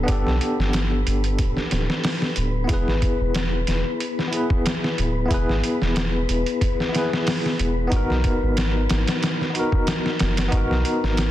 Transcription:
0.00 0.03 B3 medium
0.00 11.30 B3 medium
0.00 1.66 B3 medium
0.00 0.06 D4 medium
0.00 0.09 G4 medium
0.00 0.12 A4 medium
0.00 11.30 B4 medium
0.06 0.24 G1 medium
0.06 1.67 D4 medium
0.06 1.68 G4 medium
0.06 kick loud
0.06 closed hi-hat medium
0.12 1.70 A4 medium
0.27 0.40 B1 medium
0.27 snare soft
0.41 closed hi-hat medium
0.59 1.04 G1 medium
0.59 snare soft
0.73 snare loud
0.73 closed hi-hat medium
1.07 1.41 G1 medium
1.07 closed hi-hat medium
1.24 closed hi-hat soft
1.39 1.55 D1 medium
1.39 kick loud
1.39 closed hi-hat medium
1.57 snare soft
1.71 1.87 D1 medium
1.71 snare soft
1.71 closed hi-hat medium
1.90 snare soft
2.04 snare medium
2.04 open hi-hat medium
2.22 snare soft
2.36 2.66 D1 medium
2.36 closed hi-hat medium
2.64 4.26 B3 medium
2.64 4.28 E4 medium
2.69 2.85 E1 medium
2.69 4.29 G#4 medium
2.69 kick loud
2.69 closed hi-hat medium
2.73 4.31 B4 loud
2.88 3.01 G#1 medium
2.88 snare soft
3.02 kick medium
3.02 closed hi-hat medium
3.20 3.65 E1 medium
3.35 snare loud
3.35 closed hi-hat medium
3.67 3.83 E1 medium
3.67 snare soft
3.67 closed hi-hat medium
4.00 closed hi-hat medium
4.19 snare soft
4.28 5.24 B3 medium
4.28 5.26 E4 medium
4.33 5.27 G#4 medium
4.33 closed hi-hat medium
4.37 5.29 B4 medium
4.50 kick medium
4.66 snare medium
4.66 closed hi-hat medium
4.84 snare soft
4.98 5.27 D1 medium
4.98 closed hi-hat medium
5.25 6.87 B3 medium
5.25 6.89 E4 medium
5.31 5.46 E1 loud
5.31 6.90 G#4 medium
5.31 6.92 B4 medium
5.31 kick medium
5.31 closed hi-hat medium
5.49 5.62 G#1 medium
5.49 snare soft
5.64 closed hi-hat medium
5.82 6.26 E1 medium
5.82 snare soft
5.96 snare loud
5.96 closed hi-hat medium
6.29 6.44 E1 medium
6.29 closed hi-hat medium
6.46 closed hi-hat soft
6.61 kick loud
6.61 closed hi-hat medium
6.80 snare soft
6.89 7.86 B3 medium
6.89 7.87 E4 medium
6.95 7.89 G#4 medium
6.95 7.90 B4 medium
6.95 snare soft
6.95 closed hi-hat medium
7.13 snare medium
7.27 snare medium
7.27 open hi-hat medium
7.46 snare soft
7.59 7.88 E1 medium
7.59 closed hi-hat medium
7.87 9.49 B3 medium
7.87 9.50 D#4 medium
7.92 8.07 G#1 loud
7.92 9.52 F#4 medium
7.92 kick medium
7.92 closed hi-hat medium
7.96 9.53 A#4 loud
8.10 8.23 B1 medium
8.10 snare soft
8.24 kick medium
8.24 closed hi-hat medium
8.43 8.87 G#1 medium
8.57 snare loud
8.57 closed hi-hat medium
8.89 9.06 G#1 medium
8.89 snare loud
8.89 closed hi-hat medium
9.07 snare medium
9.07 closed hi-hat medium
9.23 snare medium
9.23 closed hi-hat medium
9.41 snare soft
9.50 10.46 B3 medium
9.50 10.48 D#4 medium
9.55 10.49 F#4 medium
9.55 closed hi-hat medium
9.59 10.51 A#4 medium
9.72 kick medium
9.87 snare loud
9.87 closed hi-hat medium
10.06 snare medium
10.19 10.49 F#1 medium
10.19 snare medium
10.19 closed hi-hat medium
10.37 snare medium
10.37 closed hi-hat medium
10.48 11.30 B3 medium
10.48 11.30 D#4 medium
10.48 closed hi-hat medium
10.52 10.68 G#1 medium
10.52 11.30 F#4 medium
10.52 kick loud
10.57 11.30 A#4 medium
10.71 10.84 B1 medium
10.71 snare soft
10.85 closed hi-hat medium
11.03 11.30 G#1 medium
11.03 snare soft
11.17 snare loud
11.17 closed hi-hat medium

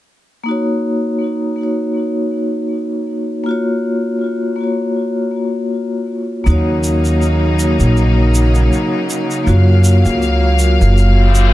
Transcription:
0.44 1.54 A#3 medium
0.44 1.55 D#4 medium
0.49 1.56 F#4 medium
0.49 1.58 C#5 loud
1.56 3.41 A#3 medium
1.56 3.42 D#4 medium
1.61 3.44 F#4 medium
1.61 3.45 C#5 medium
3.44 4.54 A#3 medium
3.44 4.55 F4 medium
3.49 4.56 F#4 medium
3.49 4.57 C#5 medium
4.56 6.41 A#3 medium
4.56 6.42 F4 medium
4.61 6.44 F#4 medium
4.61 6.45 C#5 medium
6.44 7.76 D#2 medium
6.44 11.53 C#3 medium
6.44 11.53 F#3 medium
6.44 7.54 A#3 medium
6.44 9.44 A#3 medium
6.44 7.55 D#4 medium
6.44 9.44 D#4 medium
6.44 shaker soft
6.49 7.56 F#4 medium
6.49 7.58 C#5 loud
6.84 shaker medium
7.05 shaker soft
7.22 shaker soft
7.57 9.41 A#3 medium
7.57 9.43 D#4 medium
7.57 shaker medium
7.61 9.44 F#4 medium
7.61 9.45 C#5 medium
7.79 8.68 A#1 medium
7.79 shaker medium
7.97 shaker soft
8.35 shaker loud
8.55 shaker soft
8.73 shaker soft
9.10 shaker medium
9.31 shaker medium
9.44 10.01 F#2 medium
9.44 10.54 A#3 medium
9.44 11.53 A#3 medium
9.44 10.55 F4 medium
9.44 11.53 F5 medium
9.44 shaker soft
9.49 10.56 F#4 medium
9.49 10.57 C#5 loud
9.84 shaker medium
10.05 10.76 C#2 medium
10.05 shaker soft
10.22 shaker soft
10.57 11.50 A#3 medium
10.57 11.51 F4 medium
10.57 shaker medium
10.62 11.52 F#4 medium
10.62 11.53 C#5 medium
10.81 11.53 F#1 medium
10.81 shaker soft
10.97 reverse cymbal medium
10.97 shaker soft
11.35 shaker medium

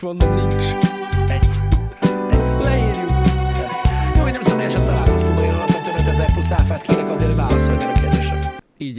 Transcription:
0.20 0.69 G1 medium
0.20 1.00 G3 medium
0.20 1.00 B3 medium
0.20 1.00 D4 medium
0.20 1.99 G4 medium
0.20 1.00 G4 medium
0.20 1.01 B4 medium
0.20 1.99 G5 medium
0.20 kick medium
0.20 closed hi-hat medium
0.51 closed hi-hat medium
0.81 snare medium
0.81 closed hi-hat medium
1.12 1.36 F#1 medium
1.12 closed hi-hat medium
1.28 closed hi-hat soft
1.43 1.73 G1 medium
1.43 kick medium
1.43 closed hi-hat medium
1.72 1.85 A1 medium
1.72 kick medium
1.72 closed hi-hat medium
2.02 2.33 G3 medium
2.02 2.33 B3 medium
2.02 2.33 D4 medium
2.02 2.31 F#4 medium
2.02 2.33 B4 medium
2.02 snare loud
2.02 closed hi-hat medium
2.32 2.58 B1 medium
2.32 3.30 A3 medium
2.32 3.30 C4 medium
2.32 3.30 D#4 medium
2.32 3.30 F#4 medium
2.32 4.51 F#4 medium
2.32 2.40 A4 medium
2.32 4.51 F#5 medium
2.32 kick medium
2.32 open hi-hat medium
2.39 3.33 B4 medium
2.63 2.88 B1 medium
2.63 closed hi-hat medium
2.94 closed hi-hat medium
3.09 3.58 C2 medium
3.09 closed hi-hat soft
3.24 snare loud
3.24 closed hi-hat medium
3.55 closed hi-hat medium
3.69 3.84 B4 medium
3.69 snare soft
3.85 4.09 C2 medium
3.85 3.99 F#4 medium
3.85 3.99 A4 medium
3.85 kick medium
3.85 closed hi-hat medium
4.00 4.14 D#4 medium
4.00 4.15 F#4 medium
4.14 4.28 B1 medium
4.14 4.30 C4 medium
4.14 4.30 D#4 medium
4.14 kick medium
4.14 closed hi-hat medium
4.31 5.03 B3 medium
4.45 4.86 C3 medium
4.45 4.86 A3 medium
4.45 4.86 D#4 medium
4.45 4.86 F#4 medium
4.45 4.86 B4 medium
4.45 snare loud
4.45 closed hi-hat medium
4.61 4.68 B3 medium
4.61 4.68 B4 medium
4.69 4.76 C4 medium
4.69 4.77 C5 medium
4.76 5.01 B1 medium
4.76 4.84 D#4 medium
4.76 4.84 D#5 medium
4.76 open hi-hat medium
4.83 4.91 E4 medium
4.83 4.91 E5 medium
4.91 4.99 F#4 medium
4.91 4.99 F#5 medium
4.99 5.07 G4 medium
4.99 5.07 G5 medium
5.06 5.56 E2 loud
5.06 5.86 G3 medium
5.06 5.87 D4 medium
5.06 5.87 E4 medium
5.06 5.87 F#4 medium
5.06 7.16 A4 medium
5.06 5.87 A4 medium
5.06 7.16 A5 loud
5.06 kick medium
5.06 closed hi-hat medium
5.37 closed hi-hat medium
5.68 snare loud
5.68 closed hi-hat medium
5.98 6.22 D2 medium
5.98 closed hi-hat medium
6.29 6.53 E2 medium
6.29 kick medium
6.29 closed hi-hat medium
6.58 6.71 F#2 medium
6.58 kick medium
6.58 closed hi-hat medium
6.76 snare soft
6.88 7.29 G3 medium
6.88 7.29 D4 medium
6.88 7.29 E4 medium
6.88 7.29 F#4 medium
6.88 7.30 A4 medium
6.88 snare loud
6.88 closed hi-hat medium
7.20 7.44 A1 medium
7.20 open hi-hat medium
7.49 7.75 D2 medium
7.49 8.30 A3 medium
7.49 8.30 C4 medium
7.49 8.30 D4 medium
7.49 8.60 G4 medium
7.49 8.30 G4 medium
7.49 8.30 C5 medium
7.49 8.60 G5 medium
7.49 closed hi-hat medium
7.81 closed hi-hat medium
7.95 8.45 D2 medium
7.95 kick medium
7.95 closed hi-hat soft
8.11 snare medium
8.11 closed hi-hat medium
8.42 closed hi-hat medium

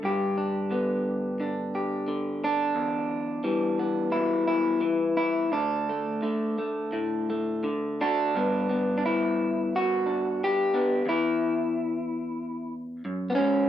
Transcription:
0.00 2.74 G2 medium
0.00 0.70 D3 medium
0.05 1.74 G4 medium
0.38 1.40 D4 soft
0.71 1.38 D3 soft
0.71 2.73 B3 soft
1.40 2.07 D3 soft
1.40 2.44 D4 soft
1.75 2.44 G4 soft
2.08 3.43 D3 soft
2.44 4.12 D4 medium
2.75 5.47 E2 medium
3.44 4.80 E3 medium
3.44 5.51 G3 soft
3.79 5.48 B3 soft
4.12 4.81 B2 soft
4.12 4.46 E4 medium
4.47 5.16 E4 medium
4.81 5.47 E3 medium
5.17 5.52 E4 medium
5.52 8.35 D2 medium
5.52 8.00 D4 medium
5.89 6.22 A3 soft
6.22 7.62 D3 medium
6.22 6.57 A3 soft
6.58 6.92 A3 soft
6.92 7.65 A2 soft
6.92 7.29 A3 soft
7.30 8.33 A3 soft
7.63 11.05 D3 medium
8.01 8.96 D4 medium
8.01 8.32 F#4 soft
8.35 11.01 G2 medium
8.35 8.69 B3 soft
8.70 10.72 B3 soft
8.98 9.05 D4 medium
9.06 9.73 E4 medium
9.76 10.41 F#4 medium
10.06 10.73 D4 soft
10.44 11.08 G4 loud
10.74 11.02 B3 soft
10.74 11.03 D4 soft
11.06 13.04 E2 medium
11.06 12.73 E4 medium
13.05 13.37 F#2 medium
13.30 13.35 B3 medium
13.35 13.68 G#2 medium
13.35 13.68 C#4 loud

